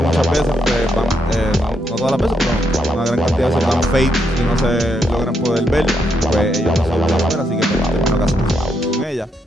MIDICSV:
0, 0, Header, 1, 5, 480
1, 0, Start_track
1, 0, Key_signature, 1, "minor"
1, 0, Tempo, 434783
1, 1700, Time_signature, 4, 2, 24, 8
1, 9972, End_track
2, 0, Start_track
2, 0, Title_t, "Analog synth pad"
2, 0, Program_c, 0, 89
2, 0, Note_on_c, 0, 52, 81
2, 0, Note_on_c, 0, 55, 74
2, 0, Note_on_c, 0, 59, 76
2, 0, Note_on_c, 0, 67, 74
2, 0, Note_on_c, 0, 74, 89
2, 1686, Note_off_c, 0, 74, 0
2, 1701, Note_on_c, 0, 71, 89
2, 5526, Note_off_c, 0, 71, 0
2, 5539, Note_on_c, 0, 76, 90
2, 9366, Note_off_c, 0, 76, 0
2, 9380, Note_on_c, 0, 71, 92
2, 9972, Note_off_c, 0, 52, 0
2, 9972, Note_off_c, 0, 55, 0
2, 9972, Note_off_c, 0, 59, 0
2, 9972, Note_off_c, 0, 67, 0
2, 9972, Note_off_c, 0, 71, 0
2, 9972, End_track
3, 0, Start_track
3, 0, Title_t, "Detuned saw bass"
3, 0, Program_c, 1, 39
3, 1220, Note_on_c, 1, 28, 101
3, 1682, Note_off_c, 1, 28, 0
3, 2782, Note_on_c, 1, 28, 96
3, 3003, Note_off_c, 1, 28, 0
3, 4223, Note_on_c, 1, 28, 101
3, 5163, Note_off_c, 1, 28, 0
3, 6623, Note_on_c, 1, 28, 101
3, 6843, Note_off_c, 1, 28, 0
3, 8900, Note_on_c, 1, 28, 98
3, 9362, Note_off_c, 1, 28, 0
3, 9972, End_track
4, 0, Start_track
4, 0, Title_t, "Wobble bass"
4, 0, Program_c, 2, 39
4, 0, Note_on_c, 2, 40, 99
4, 363, Note_off_c, 2, 40, 0
4, 382, Note_on_c, 2, 28, 95
4, 843, Note_off_c, 2, 28, 0
4, 862, Note_on_c, 2, 28, 100
4, 1201, Note_off_c, 2, 28, 0
4, 1700, Note_on_c, 2, 28, 98
4, 1922, Note_off_c, 2, 28, 0
4, 2420, Note_on_c, 2, 28, 98
4, 2763, Note_off_c, 2, 28, 0
4, 3022, Note_on_c, 2, 38, 97
4, 3243, Note_off_c, 2, 38, 0
4, 3502, Note_on_c, 2, 40, 101
4, 4203, Note_off_c, 2, 40, 0
4, 5540, Note_on_c, 2, 28, 98
4, 5762, Note_off_c, 2, 28, 0
4, 6260, Note_on_c, 2, 28, 99
4, 6603, Note_off_c, 2, 28, 0
4, 6863, Note_on_c, 2, 38, 98
4, 7083, Note_off_c, 2, 38, 0
4, 7343, Note_on_c, 2, 40, 99
4, 8043, Note_off_c, 2, 40, 0
4, 8543, Note_on_c, 2, 28, 99
4, 8882, Note_off_c, 2, 28, 0
4, 9381, Note_on_c, 2, 28, 98
4, 9602, Note_off_c, 2, 28, 0
4, 9972, End_track
5, 0, Start_track
5, 0, Title_t, "Drums"
5, 142, Note_on_c, 9, 38, 38
5, 142, Note_on_c, 9, 42, 50
5, 253, Note_off_c, 9, 38, 0
5, 253, Note_off_c, 9, 42, 0
5, 260, Note_on_c, 9, 42, 78
5, 370, Note_off_c, 9, 42, 0
5, 382, Note_on_c, 9, 42, 51
5, 382, Note_on_c, 9, 82, 58
5, 493, Note_off_c, 9, 42, 0
5, 493, Note_off_c, 9, 82, 0
5, 740, Note_on_c, 9, 38, 124
5, 740, Note_on_c, 9, 39, 90
5, 740, Note_on_c, 9, 42, 78
5, 850, Note_off_c, 9, 38, 0
5, 850, Note_off_c, 9, 39, 0
5, 850, Note_off_c, 9, 42, 0
5, 980, Note_on_c, 9, 42, 49
5, 1090, Note_off_c, 9, 42, 0
5, 1220, Note_on_c, 9, 42, 78
5, 1330, Note_off_c, 9, 42, 0
5, 1460, Note_on_c, 9, 36, 69
5, 1460, Note_on_c, 9, 42, 51
5, 1460, Note_on_c, 9, 82, 52
5, 1570, Note_off_c, 9, 42, 0
5, 1570, Note_off_c, 9, 82, 0
5, 1571, Note_off_c, 9, 36, 0
5, 1700, Note_on_c, 9, 36, 124
5, 1700, Note_on_c, 9, 42, 79
5, 1810, Note_off_c, 9, 42, 0
5, 1811, Note_off_c, 9, 36, 0
5, 2063, Note_on_c, 9, 42, 52
5, 2173, Note_off_c, 9, 42, 0
5, 2180, Note_on_c, 9, 42, 77
5, 2290, Note_off_c, 9, 42, 0
5, 2303, Note_on_c, 9, 42, 50
5, 2413, Note_off_c, 9, 42, 0
5, 2420, Note_on_c, 9, 36, 65
5, 2531, Note_off_c, 9, 36, 0
5, 2660, Note_on_c, 9, 38, 123
5, 2660, Note_on_c, 9, 39, 87
5, 2660, Note_on_c, 9, 42, 78
5, 2770, Note_off_c, 9, 38, 0
5, 2770, Note_off_c, 9, 39, 0
5, 2770, Note_off_c, 9, 42, 0
5, 2900, Note_on_c, 9, 42, 50
5, 3011, Note_off_c, 9, 42, 0
5, 3023, Note_on_c, 9, 82, 64
5, 3133, Note_off_c, 9, 82, 0
5, 3140, Note_on_c, 9, 42, 77
5, 3251, Note_off_c, 9, 42, 0
5, 3380, Note_on_c, 9, 42, 51
5, 3380, Note_on_c, 9, 82, 54
5, 3491, Note_off_c, 9, 42, 0
5, 3491, Note_off_c, 9, 82, 0
5, 3620, Note_on_c, 9, 36, 116
5, 3620, Note_on_c, 9, 42, 81
5, 3731, Note_off_c, 9, 36, 0
5, 3731, Note_off_c, 9, 42, 0
5, 3982, Note_on_c, 9, 38, 36
5, 3982, Note_on_c, 9, 42, 53
5, 4093, Note_off_c, 9, 38, 0
5, 4093, Note_off_c, 9, 42, 0
5, 4100, Note_on_c, 9, 42, 78
5, 4211, Note_off_c, 9, 42, 0
5, 4222, Note_on_c, 9, 42, 53
5, 4222, Note_on_c, 9, 82, 64
5, 4333, Note_off_c, 9, 42, 0
5, 4333, Note_off_c, 9, 82, 0
5, 4580, Note_on_c, 9, 38, 118
5, 4580, Note_on_c, 9, 39, 86
5, 4580, Note_on_c, 9, 42, 81
5, 4691, Note_off_c, 9, 38, 0
5, 4691, Note_off_c, 9, 39, 0
5, 4691, Note_off_c, 9, 42, 0
5, 4820, Note_on_c, 9, 42, 50
5, 4931, Note_off_c, 9, 42, 0
5, 5060, Note_on_c, 9, 42, 79
5, 5171, Note_off_c, 9, 42, 0
5, 5300, Note_on_c, 9, 36, 64
5, 5300, Note_on_c, 9, 42, 52
5, 5300, Note_on_c, 9, 82, 57
5, 5411, Note_off_c, 9, 36, 0
5, 5411, Note_off_c, 9, 42, 0
5, 5411, Note_off_c, 9, 82, 0
5, 5540, Note_on_c, 9, 36, 120
5, 5540, Note_on_c, 9, 42, 85
5, 5651, Note_off_c, 9, 36, 0
5, 5651, Note_off_c, 9, 42, 0
5, 5903, Note_on_c, 9, 42, 56
5, 6013, Note_off_c, 9, 42, 0
5, 6021, Note_on_c, 9, 42, 82
5, 6131, Note_off_c, 9, 42, 0
5, 6143, Note_on_c, 9, 42, 53
5, 6253, Note_off_c, 9, 42, 0
5, 6261, Note_on_c, 9, 36, 61
5, 6371, Note_off_c, 9, 36, 0
5, 6500, Note_on_c, 9, 38, 115
5, 6500, Note_on_c, 9, 39, 91
5, 6500, Note_on_c, 9, 42, 84
5, 6611, Note_off_c, 9, 38, 0
5, 6611, Note_off_c, 9, 39, 0
5, 6611, Note_off_c, 9, 42, 0
5, 6741, Note_on_c, 9, 42, 53
5, 6851, Note_off_c, 9, 42, 0
5, 6863, Note_on_c, 9, 82, 66
5, 6974, Note_off_c, 9, 82, 0
5, 6980, Note_on_c, 9, 42, 85
5, 7091, Note_off_c, 9, 42, 0
5, 7221, Note_on_c, 9, 42, 55
5, 7221, Note_on_c, 9, 82, 55
5, 7331, Note_off_c, 9, 42, 0
5, 7331, Note_off_c, 9, 82, 0
5, 7460, Note_on_c, 9, 42, 85
5, 7461, Note_on_c, 9, 36, 116
5, 7571, Note_off_c, 9, 36, 0
5, 7571, Note_off_c, 9, 42, 0
5, 7823, Note_on_c, 9, 38, 36
5, 7823, Note_on_c, 9, 42, 57
5, 7933, Note_off_c, 9, 38, 0
5, 7933, Note_off_c, 9, 42, 0
5, 7941, Note_on_c, 9, 42, 83
5, 8051, Note_off_c, 9, 42, 0
5, 8063, Note_on_c, 9, 42, 56
5, 8063, Note_on_c, 9, 82, 64
5, 8173, Note_off_c, 9, 42, 0
5, 8173, Note_off_c, 9, 82, 0
5, 8421, Note_on_c, 9, 38, 118
5, 8421, Note_on_c, 9, 39, 92
5, 8421, Note_on_c, 9, 42, 85
5, 8421, Note_on_c, 9, 48, 63
5, 8531, Note_off_c, 9, 38, 0
5, 8531, Note_off_c, 9, 39, 0
5, 8531, Note_off_c, 9, 42, 0
5, 8531, Note_off_c, 9, 48, 0
5, 8543, Note_on_c, 9, 48, 58
5, 8653, Note_off_c, 9, 48, 0
5, 8661, Note_on_c, 9, 42, 55
5, 8771, Note_off_c, 9, 42, 0
5, 8783, Note_on_c, 9, 47, 68
5, 8893, Note_off_c, 9, 47, 0
5, 8901, Note_on_c, 9, 42, 87
5, 8901, Note_on_c, 9, 47, 90
5, 9011, Note_off_c, 9, 42, 0
5, 9011, Note_off_c, 9, 47, 0
5, 9141, Note_on_c, 9, 36, 64
5, 9141, Note_on_c, 9, 42, 56
5, 9141, Note_on_c, 9, 45, 100
5, 9141, Note_on_c, 9, 82, 55
5, 9251, Note_off_c, 9, 36, 0
5, 9251, Note_off_c, 9, 42, 0
5, 9251, Note_off_c, 9, 45, 0
5, 9251, Note_off_c, 9, 82, 0
5, 9263, Note_on_c, 9, 45, 89
5, 9373, Note_off_c, 9, 45, 0
5, 9381, Note_on_c, 9, 36, 121
5, 9381, Note_on_c, 9, 42, 87
5, 9381, Note_on_c, 9, 49, 79
5, 9491, Note_off_c, 9, 36, 0
5, 9491, Note_off_c, 9, 42, 0
5, 9491, Note_off_c, 9, 49, 0
5, 9743, Note_on_c, 9, 42, 57
5, 9853, Note_off_c, 9, 42, 0
5, 9860, Note_on_c, 9, 42, 84
5, 9971, Note_off_c, 9, 42, 0
5, 9972, End_track
0, 0, End_of_file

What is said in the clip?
muchas veces pues van, eh, no, no todas las veces, pero una gran cantidad de veces van fate si no se logran poder ver y pues ellos no se pudieron ver, así que pues no terminó casándose con, con ella,